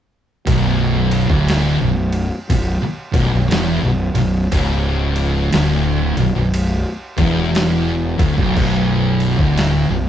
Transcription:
0.47 B0 B1, kick, ride
1.11 ride
1.30 D1 D2, kick
1.48 snare, ride
1.81 B0 B1
2.12 ride
2.50 B0 B1, kick, ride
2.82 muted fingered electric bass stroke, muted distorted electric guitar stroke
3.14 B0 B1, kick, ride
3.32 B0 B1
3.51 E1 E2, snare, ride
3.83 B0 B1
4.14 B0 B1, snare, ride
4.51 C#1 C#2, kick, ride
5.16 ride
5.53 D1 D2, snare, ride
6.16 B0 B1, ride
6.35 B0 B1
6.54 ride
7.17 E1 E2, kick, ride
7.55 snare, ride
8.18 D1 D2, kick, ride
8.37 B0 B1, kick
8.55 B0 B1, kick, crash
9.20 ride
9.38 D1 D2, kick
9.57 snare, ride
9.88 B0 B1

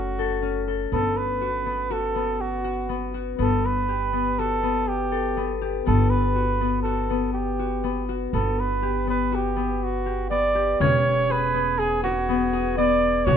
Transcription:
Already playing: F#1 A3 C#4 F#4
0.19 A4
0.42 C#4
0.68 A4
0.92 G1 B3 A4
1.17 B4
1.41 F#4
1.66 B3
1.90 F#4 A4
2.15 B3
2.41 F#4
2.64 F#4
2.89 B3
3.14 F#4
3.38 G1 B3 A4
3.66 B4
3.88 G4
4.13 B3
4.39 F#4 A4
4.63 B3
4.88 G4
5.12 A4
5.37 B3
5.61 G4
5.86 G1 B3 A4
6.10 B4
6.36 F#4
6.61 B3
6.83 F#4 A4
7.10 B3
7.33 G4
7.59 F#4
7.84 B3
8.09 F#4
8.33 G1 B3 A4
8.60 B4
8.82 G4
9.07 B3 B4
9.32 F#4 G4
9.56 B3
9.83 F#4
10.06 G4
10.30 B3 D5
10.55 G4
10.80 E1 C#4 C#5 G#6, frame drum
11.05 frame drum
11.30 G#4 B4
11.54 B3
11.79 G#4
12.04 F#4, frame drum
12.29 B3
12.53 G#4
12.78 B3 D5
13.25 B1 F#4 C#5, frame drum

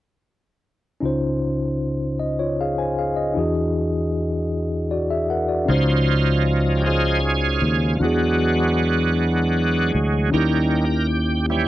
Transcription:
1.01 C#2 C#3 C#4 D#4 F4
1.05 C5
2.20 D#5
2.39 F4 C#5
2.61 G#4 F5
2.78 C5 G#5
2.99 G#4 F5
3.16 D#5
3.34 E2 E3 D4 E4 F#4
3.39 G#4
4.91 F#4 D5
5.11 G#4 E5
5.30 A#4 F#5
5.48 F#4 D5
5.66 C#2 C#3 F3 C#4 D#4 F4
5.70 D#4 F4 C5
6.77 G4
6.86 F3 G#3 D#4 F4 G#4 C5
7.61 D#2 G#4
7.95 F4
8.00 E2 E3 F#3 G#3 D4 E4 F#4
8.04 B3 D4 G#4
9.95 D2
10.30 D#3 G3 C#4 D#4 E4
10.34 D#2 G4 A#4
11.50 E3 G3 C#4 G4

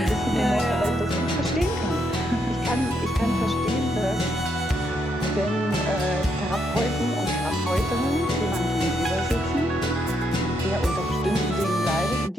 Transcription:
0.06 E1 E2 B2 F#3 G#3 B3 E4 F#4 G#4 B4 E5 F#5, kick, closed hi-hat, shaker
0.32 C#2 F#3 G#3 B3 E4
0.58 E1 F#3 G#3 B3 E4 E5, closed hi-hat
0.72 shaker
0.84 E1 F#3 G#3 B3 E4, shaker
1.09 E2 F#3 G#3 B3 E4, snare, shaker
1.28 snare
1.35 E1 F#3 G#3 B3 E4
1.45 snare
1.61 E1 E2 B2 E3 B3 E4 F#4 B4 E5, kick, crash
1.87 E1 E5
2.12 E1 E3 B3 E4 F#4 F#5, snare, ride
2.39 B1
2.63 E1 E3 B3 E4 F#4, snare, ride
2.68 G#5
2.90 E1 B5, ride
3.06 C#6
3.15 E1 E2 B2 E3 B3 E4 F#4, kick, ride
3.42 E1
3.67 E1 E3 B3 E4 F#4 F#5, snare, ride
3.93 B1
4.17 E1 E3 B3 E4 F#4, snare, ride
4.44 E2 B4, ride
4.69 D2 D3 A3 D4 F#4 A4 D5, kick, ride
4.95 D2
5.20 D2 D3 A3 D4 F#4, snare, ride
5.47 A2 A4
5.71 D2 D3 A3 D4 F#4 A4, snare, ride
5.86 E4
5.97 D2 A3 D4 F#4, ride
6.23 D2 D3 A3 D4 F#4, kick, ride
6.49 D2 E5
6.74 D2 D3 A3 D4 F#4 F#5, snare, ride
6.99 A2 A3 D4 F#4
7.24 D2 D3 A3 D4 F#4 G#5, snare, ride
7.50 F#2 A3 D4 F#4 B5, ride
7.66 C#6
7.76 E1 E2 B2 E3 B3 E4 F#4 B4 E5, kick, ride, shaker
8.03 E1, shaker
8.27 E1 E3 B3 E4 F#4 F#5, snare, ride
8.54 B1, shaker
8.66 shaker
8.79 E1 E3 B3 E4 F#4, snare, ride
9.05 E1 G#5, ride
9.19 F#5
9.30 E1 E2 B2 E3 B3 E4 F#4 E5, kick, ride, shaker
9.44 C#5
9.56 E1 E5, shaker
9.70 C#5
9.82 E1 E3 B3 E4 F#4 B4, snare, ride
9.96 G#4
10.07 B1 E3 B3 E4 F#4 B4, shaker
10.20 G#4, shaker
10.31 E1 E3 B3 E4 F#4, snare, ride
10.59 E1 F#4, ride
10.82 D2 D3 A3 D4 F#4 A4 D5 D6, kick, ride, shaker
10.97 C#6
11.09 D2 B5, shaker
11.24 G#5
11.34 D2 D3 A3 D4 F#4, snare, ride
11.38 F#5
11.51 E5
11.60 A2, shaker
11.64 D5
11.73 shaker
11.85 D2 D3 A3 D4 F#4, snare, ride
12.10 D2 A3 D4 F#4, ride

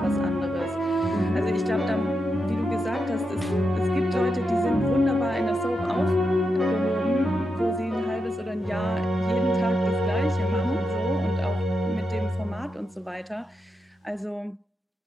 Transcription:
Already playing: F#2 A#3 C#4 F#4
0.00 C#2 C#4
0.59 E4 A#4 C#5
1.02 F#2
1.06 B3
1.11 D4
1.15 F#2 F#4
1.77 C#4 B4 D5 F#5
2.36 F#2 D4
2.64 F4
2.94 C#4 B4 D5 F#5
3.23 D4
3.36 F#2
3.40 A#3
3.45 C#4 G#4
3.49 F#4
3.54 F#2
4.13 A#4 C#5 F#5
4.43 F4
4.66 D#4
4.72 C#2 C#4
5.33 F4 A#4 C#5 F#5
5.78 F#2
5.83 B3
5.87 D#4
5.92 F#4
5.96 F#2 F#4
6.60 C#4 B4 D#5 F#5
7.26 F#2 D#4
7.58 F4
7.92 F#4 B4 D#5 F#5
8.63 F#2 A#4 C#5 F#5
8.71 F#3
8.78 A#3
8.85 C#4
8.92 F#4
8.99 C#5

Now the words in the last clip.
was anderes. Mhm. Also ich glaube, wie du gesagt hast, es, es gibt Leute, die sind wunderbar in der Soap auf, gehoben, wo sie ein halbes oder ein Jahr jeden Tag das Gleiche mhm. machen, mhm. so und auch mit dem Format und so weiter. Also